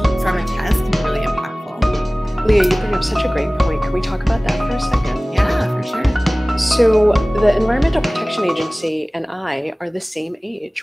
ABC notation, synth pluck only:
X:1
M:4/4
L:1/8
Q:1/4=135
K:Ebphr
V:1 name="Synth pluck"
d2 z2 e =e z2 | e2 z2 g2 f e | d2 z2 e g2 f | ^d2 z2 ^f2 _f d |
d2 z2 e =e z2 |]